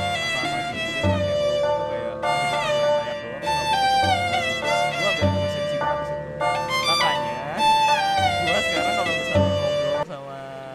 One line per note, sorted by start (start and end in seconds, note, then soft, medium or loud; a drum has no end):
0.00 1.05 D2 medium
0.00 1.65 A2 medium
0.00 0.44 D3 medium
0.00 0.16 F5 medium
0.15 0.46 E5 medium
0.43 2.26 D3 medium
0.43 0.74 F5 medium
0.43 tabla te medium
0.59 tabla te medium
0.74 1.06 E5 medium
0.74 tabla ke medium
0.88 tabla te medium
1.03 3.45 D2 medium
1.03 1.94 D5 medium
1.03 tabla tin loud
1.03 tabla ge medium
1.63 4.06 A2 medium
1.63 tabla na medium
2.23 2.87 D3 medium
2.23 2.55 F5 medium
2.23 tabla na medium
2.53 3.14 D5 medium
2.53 tabla na medium
2.83 tabla na medium
2.87 4.65 D3 medium
3.43 5.83 D2 medium
3.43 3.75 A5 medium
3.43 tabla tin medium
3.73 4.05 G5 loud
4.03 6.42 A2 medium
4.03 4.35 F5 medium
4.03 tabla tin medium
4.03 tabla ge medium
4.34 4.63 E5 medium
4.62 5.24 D3 medium
4.62 4.91 F5 medium
4.62 tabla na medium
4.94 5.16 E5 medium
5.16 5.25 E5 medium
5.21 7.01 D3 medium
5.21 6.11 D5 medium
5.21 tabla tin loud
5.21 tabla ge medium
5.81 8.21 D2 medium
5.81 tabla na medium
6.40 8.79 A2 medium
6.40 6.56 F5 medium
6.40 tabla na medium
6.55 6.70 A5 medium
6.71 6.84 C6 loud
6.85 7.02 D6 medium
7.00 7.61 D3 medium
7.00 7.17 B5 medium
7.00 tabla na medium
7.15 7.30 A5 medium
7.58 9.39 D3 medium
7.58 7.89 A5 loud
7.58 tabla tin medium
7.88 8.19 G5 medium
7.88 tabla na medium
8.17 10.03 D2 medium
8.17 8.48 F5 medium
8.17 tabla tin medium
8.17 tabla ge medium
8.47 8.78 E5 medium
8.76 10.03 A2 medium
8.76 9.07 F5 loud
8.76 tabla te medium
8.92 tabla te medium
9.06 9.37 E5 medium
9.06 tabla ke medium
9.20 tabla te medium
9.35 10.03 D5 medium
9.35 tabla tin loud
9.35 tabla ge medium
9.39 9.98 D3 medium
9.95 10.03 D3 medium
9.95 tabla na medium